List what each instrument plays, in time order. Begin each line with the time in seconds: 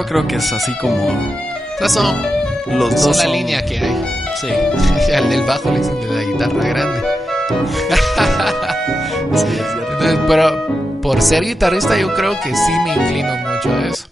0.15 grand piano B1 B2 D3 F#3 B3 F#4, string section B3 D4 F#4
0.39 violin F#5
0.63 violin E5
0.84 grand piano F#1 F#2 D3 F#3 B3 F#4, string section B3 D4 F#4, violin D5
1.07 grand piano C#2 C#3 G#3 B3 F4, string section B3 C#4 F4, violin F#5
1.32 violin F5
1.56 violin D#5
1.77 violin C#5
1.83 grand piano A#1
1.88 grand piano B1
1.93 grand piano C2
1.98 grand piano C#2 C#3 F#3 A#3 F#4, string section C#3 A#3 C#4 F#4, violin E5
2.23 violin D5
2.46 violin C#5
2.66 grand piano C#2 C#3 F#3 A#3 F#4, string section C#3 A#3 C#4 F#4, violin C#5
2.90 grand piano B1 B2 D3 F#3 B3 F#4, string section B3 D4 F#4, violin D5
3.81 grand piano E2 E3 F#3 B3 F#4, string section B3 E4 F#4
4.04 violin F#5
4.27 violin E5
4.49 grand piano B1 B2 E3 F#3 B3 F#4, string section B3 E4 F#4, violin D5
4.71 grand piano F#2 D3 F#3 B3 F#4, string section F#3 B3 D4 F#4, violin E5
4.96 violin D5
5.19 grand piano F#2 C#3 F#3 A#3 E4, string section A#3 E4 F#4, violin C#5
5.64 grand piano B1 B2 D3 F#3 B3 F#4, string section B3 D4 F#4, violin B4
6.09 hollow-body jazz guitar D4
6.33 grand piano F#1 F#2 D3 F#3 B3 F#4, string section B3 D4 F#4
6.55 grand piano B1 B2 D3 F#3 B3 F#4, string section B3 D4 F#4, hollow-body jazz guitar F#4
6.79 violin C#5, bandoneon E5
7.02 hollow-body jazz guitar B4, violin D5, bandoneon F#5
7.28 violin C#5, bandoneon E5
7.49 grand piano B1 B2 D#3 B3 C#4 F#4, string section B3 C#4 D#4, violin B4, bandoneon D#5
7.74 violin A#4, bandoneon C#5
7.96 violin B4, bandoneon D#5
8.18 grand piano F#1 F#2 D#3 B3 C#4 F#4, string section B3 C#4 D#4, violin C#5, bandoneon E5
8.42 violin B4, bandoneon D#5
8.66 violin D#5, bandoneon F#5
8.87 grand piano B1 B2 D#3 B3 C#4 F#4, string section B3 C#4 D#4
9.11 grand piano F1, violin A#4, bandoneon C#5
9.21 grand piano F#1
9.26 grand piano G1
9.30 grand piano G#1 G#2 D#3 G#3 B3 G#4, string section G#3 B3 D#4, violin B4, bandoneon D#5
9.57 violin C#5, bandoneon E5
9.78 violin B4, bandoneon D#5
10.00 grand piano D#1 D#2 D#3 G#3 B3 G#4, string section G#3 B3 D#4
10.23 hollow-body jazz guitar D#4
10.68 grand piano G#1 G#2 D#3 G#3 B3 G#4, string section G#3 B3 D#4, hollow-body jazz guitar C#4
11.13 grand piano G#1 G#2 E3 G#3 B3 G#4, string section G#3 B3 E4, hollow-body jazz guitar B3
11.63 violin B4, bandoneon E5
11.72 violin B4, bandoneon D#5
11.82 grand piano G#1 G#2 E3 G#3 B3 G#4, string section G#3 B3 E4, violin C#5
11.86 bandoneon E5
12.05 violin B4, bandoneon E5
12.29 violin E5, bandoneon G#5
12.42 violin F#5, bandoneon A#5
12.50 grand piano G#1 G#2 E3 G#3 B3 G#4, string section G#3 B3 E4, violin G#5, bandoneon B5
12.88 violin E5, bandoneon G#5
12.95 grand piano F#2 C#3 F#3 A#3 F#4, string section A#3 C#4 F#4, bandoneon A#5
13.00 violin F#5
13.21 violin D#5, bandoneon F#5
13.45 violin C#5, bandoneon E5
13.64 grand piano C#2 C#3 F#3 A#3 F#4, string section A#3 C#4 F#4, violin B4
13.69 bandoneon D#5
13.90 violin A#4, bandoneon C#5